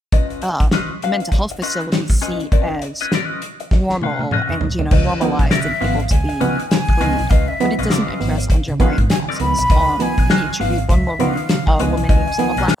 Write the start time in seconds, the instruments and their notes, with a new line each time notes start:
0.12 clean electric guitar C#4 F4 B4 D#5, kick, closed hi-hat
0.30 closed hi-hat
0.42 closed hi-hat
0.60 muted clean electric guitar stroke, kick, closed hi-hat
0.71 clean electric guitar C#4 F4 B4 D#5, snare, closed hi-hat
0.92 muted clean electric guitar stroke
1.02 clean electric guitar C#4 F4 B4 F5, closed hi-hat
1.20 muted clean electric guitar stroke, closed hi-hat
1.32 muted clean electric guitar stroke, kick, closed hi-hat
1.50 muted clean electric guitar stroke, closed hi-hat
1.62 clean electric guitar C#4 F4 B4 D#5, closed hi-hat
1.79 muted clean electric guitar stroke, closed hi-hat
1.92 snare, closed hi-hat
2.10 muted clean electric guitar stroke, kick
2.22 clean electric guitar C#4 F4 B4 D#5, closed hi-hat
2.40 muted clean electric guitar stroke, closed hi-hat
2.52 clean electric guitar C#4 F4 B4 D#5, kick, closed hi-hat
2.70 muted clean electric guitar stroke
2.82 muted clean electric guitar stroke, closed hi-hat
3.00 clean electric guitar C#4 F4 B4 D#5, closed hi-hat
3.12 clean electric guitar C4 E4 A#4 D5, snare, closed hi-hat
3.25 clean electric guitar C#4 F4 B4 D#5
3.42 muted clean electric guitar stroke, closed hi-hat
3.60 muted clean electric guitar stroke, closed hi-hat
3.71 muted clean electric guitar stroke, kick, snare
3.90 snare
4.01 clean electric guitar C#4 F4 B4 F5, high tom
4.19 muted clean electric guitar stroke, high tom
4.31 clean electric guitar C#4 F4 B4 D#5, mid tom
4.49 mid tom
4.61 muted clean electric guitar stroke, floor tom
4.79 muted clean electric guitar stroke, floor tom
4.91 fingered electric bass C#2, reed electric piano C#3, clean electric guitar C#4 F4 B4 D#5, kick, crash
5.21 reed electric piano D#3 F3 B3, closed hi-hat
5.39 fingered electric bass B1, reed electric piano F3 B3, muted clean electric guitar stroke, kick, closed hi-hat
5.51 reed electric piano C#3, clean electric guitar C#4 F4 B4 D#5, flute E5, snare, closed hi-hat
5.69 muted clean electric guitar stroke, muted fingered electric bass stroke
5.81 fingered electric bass G#1, reed electric piano D#3 F3 B3, clean electric guitar C#4 F4 B4 F5, open hi-hat
5.99 flute F5, muted clean electric guitar stroke, closed hi-hat
6.11 fingered electric bass C#2, flute G#5, muted clean electric guitar stroke, kick, closed hi-hat
6.29 muted clean electric guitar stroke, closed hi-hat
6.40 fingered electric bass C#3, reed electric piano D#3 F3 B3, clean electric guitar C#4 F4 B4 D#5, closed hi-hat
6.59 muted clean electric guitar stroke, closed hi-hat
6.69 reed electric piano C#3, flute G#5, snare, closed hi-hat
6.89 muted clean electric guitar stroke, kick, closed hi-hat
7.00 fingered electric bass C#2, reed electric piano D#3 F3 B3, clean electric guitar C#4 F4 B4 D#5, closed hi-hat
7.18 fingered electric bass B1, reed electric piano F3 B3, muted clean electric guitar stroke, closed hi-hat
7.30 fingered electric bass C#2, reed electric piano C#3, clean electric guitar C#4 F4 B4 D#5, flute F5, kick, closed hi-hat
7.48 flute E5, muted clean electric guitar stroke
7.60 reed electric piano D#3 F3 B3, muted clean electric guitar stroke, closed hi-hat
7.78 fingered electric bass B1, reed electric piano F3 B3, clean electric guitar C#4 F4 B4 D#5, flute F5, closed hi-hat
7.89 reed electric piano C#3, clean electric guitar C4 E4 A#4 D5, snare, closed hi-hat
8.02 clean electric guitar C#4 F4 B4 D#5
8.09 muted fingered electric bass stroke
8.20 fingered electric bass G#1, reed electric piano D#3 F3 B3, muted clean electric guitar stroke, open hi-hat
8.38 reed electric piano F3 B3, muted clean electric guitar stroke, closed hi-hat
8.50 muted fingered electric bass stroke, muted clean electric guitar stroke, kick, closed hi-hat
8.68 fingered electric bass C#3, closed hi-hat
8.79 reed electric piano D#3 F3 B3, clean electric guitar C#4 F4 B4 F5, kick, closed hi-hat
8.98 fingered electric bass G#2, muted clean electric guitar stroke, kick, closed hi-hat
9.10 reed electric piano C#3, flute G#5, muted clean electric guitar stroke, snare, closed hi-hat
9.29 clean electric guitar C#4 F4 B4 D#5
9.40 fingered electric bass C#2, reed electric piano D#3 F3 B3, flute B5, muted clean electric guitar stroke, closed hi-hat
9.58 fingered electric bass B1, reed electric piano F3 B3, muted clean electric guitar stroke, closed hi-hat
9.70 fingered electric bass C#2, reed electric piano C#3, clean electric guitar C#4 F4 B4 D#5, kick, closed hi-hat
9.99 reed electric piano D#3 F3 B3, flute G#5, closed hi-hat
10.18 fingered electric bass B1, reed electric piano F3 B3, muted clean electric guitar stroke, kick, closed hi-hat
10.30 reed electric piano C#3, clean electric guitar C#4 F4 B4 D#5, snare, closed hi-hat
10.48 muted fingered electric bass stroke, muted clean electric guitar stroke
10.60 fingered electric bass G#1, reed electric piano D#3 F3 B3, clean electric guitar C#4 F4 B4 F5, flute F5, snare, open hi-hat
10.78 reed electric piano F3 B3, muted clean electric guitar stroke, closed hi-hat
10.89 fingered electric bass C#2, flute E5, muted clean electric guitar stroke, kick, closed hi-hat
11.09 muted clean electric guitar stroke
11.19 fingered electric bass C#3, reed electric piano D#3 F3 B3, clean electric guitar C#4 F4 B4 D#5, flute F5, closed hi-hat
11.37 muted clean electric guitar stroke, closed hi-hat
11.49 reed electric piano C#3, snare, closed hi-hat
11.67 muted clean electric guitar stroke, kick
11.79 fingered electric bass C#2, reed electric piano D#3 F3 B3, clean electric guitar C#4 F4 B4 D#5, flute G#5, closed hi-hat
11.97 fingered electric bass B1, reed electric piano F3 B3, muted clean electric guitar stroke, closed hi-hat
12.09 fingered electric bass C#2, reed electric piano C#3, clean electric guitar C#4 F4 B4 D#5, kick, closed hi-hat
12.27 muted clean electric guitar stroke, closed hi-hat
12.38 reed electric piano D#3 F3 B3, muted clean electric guitar stroke, closed hi-hat
12.56 fingered electric bass B1, reed electric piano F3 B3, clean electric guitar C#4 F4 B4 D#5, closed hi-hat
12.68 reed electric piano C#3, clean electric guitar C#4 F4 B4 D#5, snare, closed hi-hat